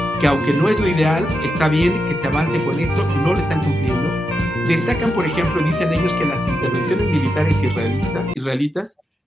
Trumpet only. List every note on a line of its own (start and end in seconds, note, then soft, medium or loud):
0.00 0.20 D5 loud
0.19 0.80 C5 medium
0.81 1.24 A#4 medium
1.22 1.32 D5 medium
1.34 1.56 C5 loud
1.62 1.83 A#4 medium
1.86 2.27 A#4 medium
2.25 2.49 A4 medium
2.49 2.83 A#4 medium
2.88 3.11 G4 medium
3.14 3.61 G4 medium
3.89 4.26 D5 medium
4.31 4.97 C5 medium
4.95 5.35 A#4 medium
5.33 5.48 D5 medium
5.47 5.71 C5 medium
5.71 5.95 D#5 loud
5.98 6.50 D5 loud
6.49 6.91 C5 medium
6.89 7.66 A#4 medium